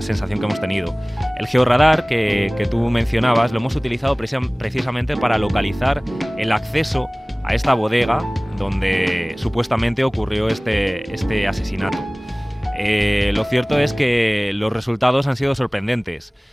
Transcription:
Already playing: F#1 F#3 A3 C#4 E4 A4
0.15 kick, closed hi-hat
0.35 F#3 A3 C#4 E4 G#4, closed hi-hat
0.50 E5, finger snap, snare, closed hi-hat
0.73 closed hi-hat
0.86 A1, closed hi-hat
1.09 closed hi-hat
1.17 G#5, kick
1.22 F#5, closed hi-hat
1.43 closed hi-hat
1.57 G#1, closed hi-hat
1.79 kick, closed hi-hat
1.88 F#5
1.93 E5, finger snap, snare, closed hi-hat
2.27 A1 G3 A3 C4 E4 A4, closed hi-hat
2.49 C5, closed hi-hat
2.64 A1, kick, closed hi-hat
3.00 kick, closed hi-hat
3.20 G3 A3 B3 E4 A4, closed hi-hat
3.28 C4
3.35 finger snap, snare, closed hi-hat
3.59 closed hi-hat
3.71 G1, kick, closed hi-hat
3.94 closed hi-hat
4.06 kick, snare, closed hi-hat
4.28 closed hi-hat
4.42 B1, kick, closed hi-hat
4.64 closed hi-hat
4.78 finger snap, snare, closed hi-hat
5.01 kick
5.14 G3 A3 C4 E4 A4, closed hi-hat
5.34 E1, closed hi-hat
5.50 F#1 F#3 A3 C#4 E4 A4, kick, closed hi-hat
5.86 kick, closed hi-hat
6.06 F#3 A3 C#4 E4 F#4, closed hi-hat
6.21 E5, finger snap, snare, closed hi-hat
6.44 closed hi-hat
6.57 A1, closed hi-hat
6.79 closed hi-hat
6.92 F#5, kick, closed hi-hat
7.14 closed hi-hat
7.29 G#1, closed hi-hat
7.49 kick, closed hi-hat
7.64 G5, finger snap, snare, closed hi-hat
8.00 A1 G3 A3 C4 E4 A4, closed hi-hat
8.14 B5
8.20 A5, closed hi-hat
8.36 A1, kick, closed hi-hat
8.58 closed hi-hat
8.72 kick, closed hi-hat
8.92 G3 A3 C4 E4 G#4, closed hi-hat
9.01 A4
9.07 finger snap, snare, closed hi-hat
9.30 closed hi-hat
9.42 G1, kick, closed hi-hat
9.65 closed hi-hat
9.78 kick, closed hi-hat
10.00 closed hi-hat
10.14 B1, kick, closed hi-hat
10.35 closed hi-hat
10.50 B3 G4, finger snap, snare, closed hi-hat
10.71 D4 B4, kick, closed hi-hat
10.86 E4 C5, closed hi-hat
11.05 E1 A4, closed hi-hat
11.09 C4
11.21 F#1 F#3 A3 C#4 E4 A4, kick, closed hi-hat
11.57 kick, closed hi-hat
11.78 F#3 A3 C#4 E4 G#4, closed hi-hat
11.88 A5
11.92 G#5, finger snap, snare, closed hi-hat
12.15 closed hi-hat
12.29 A1, closed hi-hat
12.50 closed hi-hat
12.63 F#5, kick, closed hi-hat
12.86 closed hi-hat
13.00 G#1, closed hi-hat
13.21 kick, closed hi-hat
13.35 E5, finger snap, snare, closed hi-hat
13.69 A1 G3 A3 C4 E4 A4, closed hi-hat
13.91 closed hi-hat

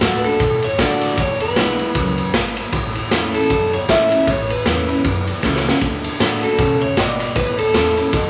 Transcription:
0.01 A2 D3 A3 D4 F#4, snare, ride
0.17 B4
0.24 D4 F#4 A4, ride
0.40 A2 B2, kick, ride
0.62 C#5, ride
0.79 D3 A3 D4 F#4 D5, kick, snare, ride
1.01 snare, ride
1.17 E1 E2 C#5, kick, ride
1.40 B4, ride
1.56 B1 D3 G#3 B3 E4, snare, ride
1.79 B3 E4, ride
1.95 C#2 F#2, kick, ride
2.18 ride
2.34 G#1 G#2, kick, snare, ride
2.57 ride
2.73 A1 A2, kick, ride
2.95 ride
3.11 E2 E3 A3 C#4 E4, snare, ride
3.34 C#4 E4 A4, ride
3.50 E2 F#2, kick, ride
3.73 C#5, ride
3.89 A2 E3 A3 C#4 E4 E5, kick, snare, ride
4.11 C#4 E4, ride
4.27 A1 A2 C#5, kick, ride
4.50 B4, ride
4.66 E2 E3 A3 C#4 E4, snare, ride
4.88 C#4 E4, ride
5.05 E2 F#2, kick, ride
5.27 ride
5.42 C#2 E3 A3 C#4 E4, kick, snare
5.56 snare
5.66 C#4 E4, snare
5.81 D2 D3, kick, ride
6.04 ride
6.20 A2 D3 A3 D4 F#4, snare, ride
6.43 D4 F#4 A4, ride
6.59 B2 C#3, kick, ride
6.81 C#5, ride
6.97 G#1 B2 D5, kick, snare, ride
7.20 snare, ride
7.36 A1 A2 B4, kick, ride
7.58 A4, ride
7.74 E2 E3 A3 C#4 E4, snare, ride
7.97 C#4 E4, ride
8.13 F#2 B2, kick, ride

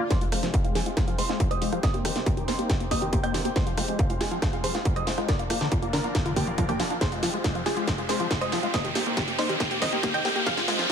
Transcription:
Already playing: swell
0.10 F3 G#3 C4 F4 G4 G#4 C5 C6, kick, snare, closed hi-hat, riser
0.21 G#3 F4 F5, closed hi-hat
0.32 F1 G#3 F4 F5, cross-stick, open hi-hat
0.43 F1 F3, snare, closed hi-hat
0.54 G#3 F4 F5, kick, closed hi-hat
0.64 G#3 F4 F5, closed hi-hat
0.75 F1 F3 F4 G#4 G#5, snare, open hi-hat
0.86 G#3 F4 F5, closed hi-hat
0.97 G#3 F4 F5, kick, cross-stick, snare, closed hi-hat
1.08 F3 F4 F5, closed hi-hat
1.18 F1 G#3 G#4 C5 C6, open hi-hat
1.29 G#3 F4 F5, snare, closed hi-hat
1.40 F3 F4 F5, kick, closed hi-hat
1.51 G#3 C5 D#5 D#6, closed hi-hat
1.62 F1 G#3 F4 F5, open hi-hat
1.72 F3 F4 F5, cross-stick, closed hi-hat
1.83 A#3 D#4 C5 D#5 D#6, kick, snare, closed hi-hat
1.94 A#3 G4 G5, closed hi-hat
2.05 C2 D#3 G4 G5, cross-stick, open hi-hat
2.16 C2 A#3, snare, closed hi-hat
2.26 A#3 G4 G5, kick, closed hi-hat
2.37 D#3 G4 G5, closed hi-hat
2.48 C2 A#3 D#4 C5 C6, snare, open hi-hat
2.59 A#3 G4 G5, closed hi-hat
2.69 D#3 G4 G5, kick, snare, closed hi-hat
2.80 A#3 G4 G5, closed hi-hat
2.91 C2 A#3 C5 D#5 D#6, kick, cross-stick, open hi-hat
3.02 D#3 G4 G5, closed hi-hat
3.13 A#3 G4 G5, kick, closed hi-hat
3.23 A#3 D#5 G5 G6, closed hi-hat
3.34 C2 D#3 G4 G5, snare, open hi-hat
3.45 A#3 G4 G5, closed hi-hat
3.56 G#3 F4 G#4 C5 C6, kick, snare, closed hi-hat
3.67 F3 F4 F5, closed hi-hat
3.77 F1 G#3 F4 F5, cross-stick, open hi-hat
3.88 F1 G#3, closed hi-hat
3.99 F3 F4 F5, kick, closed hi-hat
4.10 G#3 F4 F5, closed hi-hat
4.21 F1 G#3 F4 G#4 G#5, snare, open hi-hat
4.31 F3 F4 F5, closed hi-hat
4.42 G#3 F4 F5, kick, cross-stick, snare, closed hi-hat
4.53 G#3 F4 F5, closed hi-hat
4.64 F1 F3 G#4 C5 C6, open hi-hat
4.75 G#3 F4 F5, snare, closed hi-hat
4.85 G#3 F4 F5, kick, closed hi-hat
4.96 F3 C5 D#5 D#6, closed hi-hat
5.07 F1 G#3 F4 F5, snare, open hi-hat
5.18 G#3 F4 F5, cross-stick, closed hi-hat
5.28 D3 F3 A#3 D4 A#4 D5 D6, kick, snare, closed hi-hat
5.39 A#3 F4 F5, closed hi-hat
5.50 A#1 A#3 F4 F5, cross-stick, open hi-hat
5.61 A#1 D3, snare, closed hi-hat
5.72 A#3 F4 F5, kick, closed hi-hat
5.82 A#3 F4 F5, closed hi-hat
5.93 A#1 D3 D4 A#4 A#5, snare, open hi-hat
6.04 A#3 F4 F5, closed hi-hat
6.15 A#3 F4 F5, kick, snare, closed hi-hat
6.26 D3 F4 F5, closed hi-hat
6.36 A#1 D3 A#3 G4 G5, kick, cross-stick, open hi-hat
6.47 F3 F4 F5, closed hi-hat
6.58 F3 F4 F5, kick, closed hi-hat
6.69 F3 A#3 G4 G5, closed hi-hat
6.80 A#1 F3 F4 F5, snare, open hi-hat
6.90 D4 F4 F5, closed hi-hat
7.01 G#3 C4 F4 G4 G#4 C5 C6, kick, snare, closed hi-hat
7.12 G#3 F4 F5, closed hi-hat
7.23 F1 F3 F4 F5, snare, open hi-hat
7.34 F1 G#3, closed hi-hat
7.44 G#3 F4 F5, kick, snare, closed hi-hat
7.55 F3 F4 F5, closed hi-hat
7.66 F1 G#3 F4 G#4 G#5, snare, open hi-hat
7.77 G#3 F4 F5, closed hi-hat
7.87 F3 F4 F5, kick, snare, closed hi-hat
7.98 G#3 F4 F5, closed hi-hat
8.09 F1 G#3 G#4 C5 C6, snare, open hi-hat
8.20 F3 F4 F5, closed hi-hat
8.31 G#3 F4 F5, kick, snare, closed hi-hat
8.41 G#3 C5 D#5 D#6, closed hi-hat
8.52 F1 F3 F4 F5, snare, open hi-hat
8.63 G#3 F4 F5, closed hi-hat
8.74 A#3 D#4 G4 C5 D#5 D#6, kick, snare, closed hi-hat
8.85 D#3 G4 G5, closed hi-hat
8.95 C2 A#3 G4 G5, snare, open hi-hat
9.06 C2 A#3, closed hi-hat
9.17 D#3 G4 G5, kick, snare, closed hi-hat
9.28 A#3 G4 G5, closed hi-hat
9.39 C2 A#3 D#4 C5 C6, snare, open hi-hat
9.49 D#3 G4 G5, closed hi-hat
9.60 A#3 G4 G5, kick, snare, closed hi-hat
9.71 A#3 G4 G5, closed hi-hat
9.82 C2 D#3 C5 D#5 D#6, kick, snare, open hi-hat
9.93 A#3 G4 G5
10.03 A#3 G4, kick, snare, closed hi-hat
10.14 D#3 D#5 G5 G6, closed hi-hat
10.25 C2 A#3 G4 G5, snare, open hi-hat
10.36 A#3 G4 G5, closed hi-hat
10.46 F3 G#3 F4 G#4 F5 F6, kick, snare, closed hi-hat
10.57 G#3 F4 F5, snare, closed hi-hat
10.68 F1 G#3 F4 F5, snare, open hi-hat
10.79 F1 F3, snare, closed hi-hat

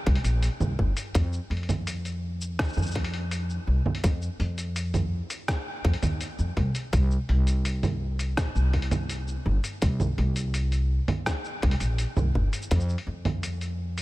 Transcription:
0.06 C2, kick, open hi-hat
0.15 open hi-hat
0.24 A#1, open hi-hat, shaker
0.43 open hi-hat, shaker
0.60 C2, low conga, shaker
0.79 G1, kick
0.97 open hi-hat, shaker
1.15 F2, kick, open hi-hat, shaker
1.33 shaker
1.50 F2, open hi-hat
1.57 open hi-hat
1.63 open hi-hat
1.69 open hi-hat, low conga, shaker
1.87 open hi-hat, shaker
2.05 open hi-hat, shaker
2.41 shaker
2.59 D#2, kick, cross-stick, open hi-hat, shaker
2.64 shaker
2.68 shaker
2.73 F2, shaker
2.77 low conga, shaker
2.82 shaker
2.86 shaker
2.91 shaker
2.95 kick, open hi-hat
3.04 open hi-hat
3.14 open hi-hat
3.31 open hi-hat, shaker
3.50 shaker
3.67 C2
3.86 low conga
3.95 open hi-hat
4.04 F2, kick, open hi-hat, shaker
4.22 shaker
4.40 F2, open hi-hat
4.58 open hi-hat, shaker
4.76 open hi-hat, shaker
4.94 open hi-hat, low conga, shaker
5.30 open hi-hat, shaker
5.48 kick, cross-stick, open hi-hat, shaker
5.84 F2, kick, open hi-hat
5.93 open hi-hat
6.02 D#2, open hi-hat, low conga, shaker
6.21 open hi-hat, shaker
6.39 F2, shaker
6.57 C2, kick, open hi-hat
6.75 open hi-hat, shaker
6.93 C2, kick, open hi-hat, shaker
7.11 shaker
7.29 C2, open hi-hat
7.47 open hi-hat, shaker
7.65 open hi-hat, shaker
7.83 open hi-hat, low conga, shaker
8.19 open hi-hat, shaker
8.37 A#1, kick, cross-stick, open hi-hat, shaker
8.55 C2, shaker
8.73 kick, open hi-hat
8.82 open hi-hat
8.91 open hi-hat, low conga, shaker
9.09 open hi-hat, shaker
9.28 shaker
9.46 G1
9.64 open hi-hat, shaker
9.82 C2, kick, open hi-hat, shaker
10.00 low conga, shaker
10.18 C2, open hi-hat
10.36 open hi-hat, shaker
10.54 open hi-hat, shaker
10.72 open hi-hat, shaker
11.08 open hi-hat, low conga
11.26 kick, cross-stick, open hi-hat, shaker
11.44 shaker
11.62 C2, kick, open hi-hat
11.71 open hi-hat
11.80 A#1, open hi-hat, shaker
11.98 open hi-hat, shaker
12.17 C2, low conga, shaker
12.35 G1, kick
12.53 open hi-hat, shaker
12.62 shaker
12.71 F2, kick, open hi-hat, shaker
12.80 shaker
12.89 shaker
12.98 open hi-hat
13.07 F2
13.25 open hi-hat, low conga
13.43 open hi-hat, shaker
13.61 open hi-hat, shaker
13.98 open hi-hat, shaker

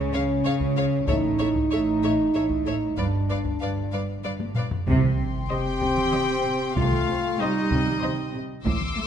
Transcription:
Already playing: C#2 C#3 C#4
0.13 C#3 G#4 C#5 F5
0.45 C#2 C#3 G#4 C#5 F5
0.60 taiko
0.76 C#3 G#4 C#5 F5
1.07 A1 A2 D#4 A4 C#5 E5, taiko
1.39 A3 A4 C#5 E5
1.55 taiko
1.71 A1 A2 A4 C#5 E5
2.03 A2 A4 C#5 E5
2.34 A1 A2 A4 C#5 E5
2.50 taiko
2.66 A2 A4 C#5 E5
2.97 G1 G2 D4 B4 D5 F5, taiko
3.29 G3 B4 D5 F5
3.45 taiko
3.61 G1 G2 B4 D5 F5
3.92 G2 B4 D5 F5
4.24 G1 G2 B4 D5 F5
4.40 taiko high
4.55 G2 B4 D5 F5, taiko low-mid
4.71 taiko low
4.87 C2 C3 G5 C6, taiko, sub drop
5.03 taiko mid
5.19 C4
5.50 C3 C4 G4 C5 D#5 G5
5.81 C3, taiko
5.97 taiko mid
6.13 C3 C5 D#5, taiko mid
6.46 C3
6.76 C2 C3 A3 F4 F5, taiko
6.92 taiko mid
6.98 C#6
7.09 C4
7.40 C3 G3 D#4 C5 D#5
7.71 C3, taiko
7.87 taiko mid
8.03 C3 C5 D#5, taiko mid
8.34 C3
8.66 A1 A2 C6 D6 E6, taiko
8.81 taiko mid
8.99 A3

